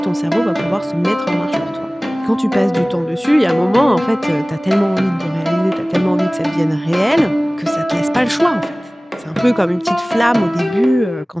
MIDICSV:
0, 0, Header, 1, 3, 480
1, 0, Start_track
1, 0, Tempo, 487805
1, 571, Time_signature, 9, 3, 24, 8
1, 11068, End_track
2, 0, Start_track
2, 0, Title_t, "Oud"
2, 0, Program_c, 0, 24
2, 0, Note_on_c, 0, 62, 84
2, 307, Note_off_c, 0, 62, 0
2, 311, Note_on_c, 0, 64, 102
2, 541, Note_off_c, 0, 64, 0
2, 545, Note_on_c, 0, 62, 97
2, 1025, Note_off_c, 0, 62, 0
2, 1029, Note_on_c, 0, 60, 86
2, 1247, Note_off_c, 0, 60, 0
2, 1251, Note_on_c, 0, 62, 82
2, 1505, Note_off_c, 0, 62, 0
2, 1509, Note_on_c, 0, 64, 93
2, 1988, Note_on_c, 0, 60, 86
2, 2014, Note_off_c, 0, 64, 0
2, 2475, Note_off_c, 0, 60, 0
2, 2479, Note_on_c, 0, 59, 78
2, 2688, Note_off_c, 0, 59, 0
2, 2700, Note_on_c, 0, 59, 83
2, 3192, Note_on_c, 0, 60, 84
2, 3209, Note_off_c, 0, 59, 0
2, 3423, Note_off_c, 0, 60, 0
2, 3433, Note_on_c, 0, 59, 76
2, 3672, Note_off_c, 0, 59, 0
2, 3684, Note_on_c, 0, 59, 86
2, 3909, Note_on_c, 0, 60, 76
2, 3934, Note_off_c, 0, 59, 0
2, 4155, Note_off_c, 0, 60, 0
2, 4159, Note_on_c, 0, 62, 84
2, 4630, Note_off_c, 0, 62, 0
2, 4634, Note_on_c, 0, 64, 90
2, 4883, Note_off_c, 0, 64, 0
2, 4887, Note_on_c, 0, 60, 79
2, 5116, Note_off_c, 0, 60, 0
2, 5120, Note_on_c, 0, 62, 74
2, 5366, Note_off_c, 0, 62, 0
2, 5370, Note_on_c, 0, 64, 82
2, 5846, Note_off_c, 0, 64, 0
2, 5850, Note_on_c, 0, 62, 90
2, 6086, Note_off_c, 0, 62, 0
2, 6090, Note_on_c, 0, 64, 72
2, 6337, Note_off_c, 0, 64, 0
2, 6341, Note_on_c, 0, 62, 82
2, 6821, Note_off_c, 0, 62, 0
2, 6825, Note_on_c, 0, 60, 74
2, 6994, Note_off_c, 0, 60, 0
2, 6998, Note_on_c, 0, 64, 62
2, 7058, Note_off_c, 0, 64, 0
2, 7065, Note_on_c, 0, 62, 83
2, 7534, Note_off_c, 0, 62, 0
2, 7538, Note_on_c, 0, 64, 78
2, 7758, Note_off_c, 0, 64, 0
2, 7783, Note_on_c, 0, 62, 78
2, 8002, Note_off_c, 0, 62, 0
2, 8014, Note_on_c, 0, 62, 85
2, 8258, Note_off_c, 0, 62, 0
2, 8262, Note_on_c, 0, 64, 71
2, 8480, Note_off_c, 0, 64, 0
2, 9235, Note_on_c, 0, 64, 74
2, 9709, Note_off_c, 0, 64, 0
2, 9713, Note_on_c, 0, 65, 79
2, 9947, Note_off_c, 0, 65, 0
2, 9951, Note_on_c, 0, 64, 78
2, 10166, Note_off_c, 0, 64, 0
2, 10178, Note_on_c, 0, 64, 88
2, 10417, Note_off_c, 0, 64, 0
2, 10421, Note_on_c, 0, 67, 84
2, 10641, Note_off_c, 0, 67, 0
2, 11068, End_track
3, 0, Start_track
3, 0, Title_t, "Frame drum"
3, 339, Note_on_c, 9, 64, 65
3, 437, Note_off_c, 9, 64, 0
3, 583, Note_on_c, 9, 64, 87
3, 681, Note_off_c, 9, 64, 0
3, 1304, Note_on_c, 9, 64, 61
3, 1402, Note_off_c, 9, 64, 0
3, 1537, Note_on_c, 9, 64, 94
3, 1636, Note_off_c, 9, 64, 0
3, 2008, Note_on_c, 9, 64, 75
3, 2106, Note_off_c, 9, 64, 0
3, 2487, Note_on_c, 9, 64, 62
3, 2586, Note_off_c, 9, 64, 0
3, 2724, Note_on_c, 9, 64, 82
3, 2822, Note_off_c, 9, 64, 0
3, 3453, Note_on_c, 9, 64, 66
3, 3551, Note_off_c, 9, 64, 0
3, 3692, Note_on_c, 9, 64, 85
3, 3790, Note_off_c, 9, 64, 0
3, 4173, Note_on_c, 9, 64, 69
3, 4272, Note_off_c, 9, 64, 0
3, 4652, Note_on_c, 9, 64, 76
3, 4750, Note_off_c, 9, 64, 0
3, 4903, Note_on_c, 9, 64, 93
3, 5001, Note_off_c, 9, 64, 0
3, 5628, Note_on_c, 9, 64, 76
3, 5727, Note_off_c, 9, 64, 0
3, 5862, Note_on_c, 9, 64, 81
3, 5960, Note_off_c, 9, 64, 0
3, 6341, Note_on_c, 9, 64, 76
3, 6439, Note_off_c, 9, 64, 0
3, 6819, Note_on_c, 9, 64, 81
3, 6917, Note_off_c, 9, 64, 0
3, 7059, Note_on_c, 9, 64, 89
3, 7158, Note_off_c, 9, 64, 0
3, 7773, Note_on_c, 9, 64, 62
3, 7872, Note_off_c, 9, 64, 0
3, 8019, Note_on_c, 9, 64, 78
3, 8118, Note_off_c, 9, 64, 0
3, 8490, Note_on_c, 9, 64, 67
3, 8589, Note_off_c, 9, 64, 0
3, 8976, Note_on_c, 9, 64, 62
3, 9074, Note_off_c, 9, 64, 0
3, 9212, Note_on_c, 9, 64, 78
3, 9311, Note_off_c, 9, 64, 0
3, 9944, Note_on_c, 9, 64, 60
3, 10042, Note_off_c, 9, 64, 0
3, 10188, Note_on_c, 9, 64, 88
3, 10287, Note_off_c, 9, 64, 0
3, 10664, Note_on_c, 9, 64, 69
3, 10762, Note_off_c, 9, 64, 0
3, 11068, End_track
0, 0, End_of_file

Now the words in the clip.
ton cerveau va pouvoir se mettre en marche pour toi. Quand tu passes du temps dessus, il y a un moment, en fait, tu as tellement envie de le réaliser, tu as tellement envie que ça devienne réel, que ça te laisse pas le choix, en fait. C'est un peu comme une petite flamme au début, quand